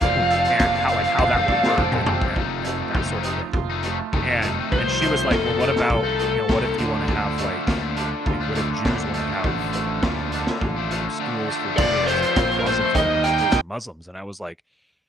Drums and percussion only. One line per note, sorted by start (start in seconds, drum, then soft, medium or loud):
0.00 kick loud
0.00 closed hi-hat loud
0.30 closed hi-hat medium
0.45 closed hi-hat soft
0.59 kick loud
0.59 snare loud
0.59 closed hi-hat loud
0.75 closed hi-hat soft
0.89 closed hi-hat medium
1.04 closed hi-hat soft
1.19 kick loud
1.33 kick medium
1.48 kick medium
1.64 snare medium
1.78 kick loud
1.92 mid tom medium
2.06 floor tom loud
2.21 kick loud
2.36 kick loud
2.65 closed hi-hat medium
2.95 kick loud
3.23 closed hi-hat medium
3.53 kick loud
3.83 closed hi-hat medium
4.13 kick loud
4.42 closed hi-hat medium
4.72 kick loud
5.01 closed hi-hat medium
5.31 kick loud
5.31 snare loud
5.60 closed hi-hat medium
5.76 snare medium
5.90 kick loud
6.19 closed hi-hat medium
6.49 kick loud
6.49 snare loud
6.78 closed hi-hat medium
7.08 kick loud
7.38 closed hi-hat medium
7.67 kick loud
7.67 snare loud
7.97 closed hi-hat medium
8.26 kick loud
8.55 closed hi-hat medium
8.85 kick loud
8.85 snare loud
9.14 closed hi-hat medium
9.44 kick loud
9.73 closed hi-hat medium
10.03 kick loud
10.03 snare loud
10.32 closed hi-hat medium
10.47 snare medium
10.61 kick medium
10.91 closed hi-hat medium
11.78 kick loud
11.78 crash loud
12.08 closed hi-hat medium
12.22 closed hi-hat medium
12.36 kick loud
12.36 snare loud
12.36 closed hi-hat loud
12.52 closed hi-hat medium
12.66 closed hi-hat medium
12.95 kick loud
12.95 closed hi-hat loud
13.24 closed hi-hat medium
13.38 closed hi-hat medium
13.52 kick loud
13.52 snare loud
13.52 closed hi-hat loud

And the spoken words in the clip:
Hmm. And how like how that would work and and and that sort of thing. And and she was like, "Well, what about, you know, what if you want to have like like what if Jews want to have, you know, schools for Judaism or Muslims want to have schools for Muslims?" And I was like,